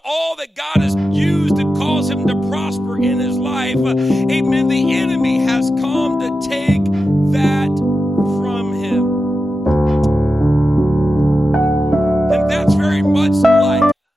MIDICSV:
0, 0, Header, 1, 3, 480
1, 0, Start_track
1, 0, Key_signature, 1, "major"
1, 0, Tempo, 742574
1, 492, Time_signature, 4, 2, 24, 8
1, 6245, Tempo, 753769
1, 8958, End_track
2, 0, Start_track
2, 0, Title_t, "Soft synth lead"
2, 0, Program_c, 0, 80
2, 8654, Note_on_c, 0, 76, 97
2, 8743, Note_off_c, 0, 76, 0
2, 8890, Note_on_c, 0, 74, 98
2, 8958, Note_off_c, 0, 74, 0
2, 8958, End_track
3, 0, Start_track
3, 0, Title_t, "Grand piano"
3, 0, Program_c, 1, 0
3, 488, Note_on_c, 1, 43, 44
3, 608, Control_c, 1, 64, 127
3, 729, Note_on_c, 1, 50, 33
3, 971, Note_on_c, 1, 55, 38
3, 1211, Note_on_c, 1, 59, 28
3, 1446, Note_off_c, 1, 55, 0
3, 1456, Note_on_c, 1, 55, 36
3, 1670, Note_off_c, 1, 50, 0
3, 1918, Note_off_c, 1, 59, 0
3, 1928, Note_on_c, 1, 59, 33
3, 2391, Note_off_c, 1, 43, 0
3, 2392, Note_off_c, 1, 55, 0
3, 2399, Note_off_c, 1, 59, 0
3, 2417, Note_on_c, 1, 48, 45
3, 2427, Control_c, 1, 64, 0
3, 2554, Control_c, 1, 64, 127
3, 2650, Note_on_c, 1, 55, 37
3, 2890, Note_on_c, 1, 60, 39
3, 3125, Note_on_c, 1, 64, 34
3, 3355, Note_off_c, 1, 60, 0
3, 3365, Note_on_c, 1, 60, 38
3, 3582, Note_off_c, 1, 55, 0
3, 3833, Note_off_c, 1, 64, 0
3, 3842, Note_on_c, 1, 64, 41
3, 4296, Note_off_c, 1, 60, 0
3, 4299, Note_off_c, 1, 48, 0
3, 4307, Note_off_c, 1, 64, 0
3, 4319, Note_on_c, 1, 43, 43
3, 4335, Control_c, 1, 64, 0
3, 4464, Control_c, 1, 64, 127
3, 4565, Note_on_c, 1, 50, 36
3, 4809, Note_on_c, 1, 55, 40
3, 5048, Note_on_c, 1, 59, 31
3, 5277, Note_off_c, 1, 55, 0
3, 5287, Note_on_c, 1, 55, 42
3, 5498, Note_off_c, 1, 50, 0
3, 5750, Note_off_c, 1, 59, 0
3, 5760, Note_on_c, 1, 59, 41
3, 6216, Note_off_c, 1, 43, 0
3, 6221, Note_off_c, 1, 55, 0
3, 6229, Note_off_c, 1, 59, 0
3, 6244, Note_on_c, 1, 38, 50
3, 6254, Control_c, 1, 64, 0
3, 6364, Control_c, 1, 64, 127
3, 6481, Note_on_c, 1, 45, 34
3, 6719, Note_on_c, 1, 50, 42
3, 6958, Note_on_c, 1, 54, 37
3, 7191, Note_off_c, 1, 50, 0
3, 7201, Note_on_c, 1, 50, 38
3, 7414, Note_off_c, 1, 45, 0
3, 7442, Note_on_c, 1, 78, 50
3, 7667, Note_off_c, 1, 78, 0
3, 7678, Note_off_c, 1, 54, 0
3, 7685, Note_on_c, 1, 76, 46
3, 7688, Note_on_c, 1, 54, 40
3, 7909, Note_off_c, 1, 76, 0
3, 7926, Note_on_c, 1, 74, 46
3, 8138, Note_off_c, 1, 38, 0
3, 8138, Note_off_c, 1, 50, 0
3, 8148, Note_off_c, 1, 74, 0
3, 8152, Note_off_c, 1, 54, 0
3, 8165, Note_on_c, 1, 43, 50
3, 8172, Control_c, 1, 64, 0
3, 8282, Control_c, 1, 64, 127
3, 8401, Note_on_c, 1, 62, 40
3, 8643, Note_on_c, 1, 59, 44
3, 8875, Note_off_c, 1, 62, 0
3, 8885, Note_on_c, 1, 62, 35
3, 8958, Note_off_c, 1, 43, 0
3, 8958, Note_off_c, 1, 59, 0
3, 8958, Note_off_c, 1, 62, 0
3, 8958, End_track
0, 0, End_of_file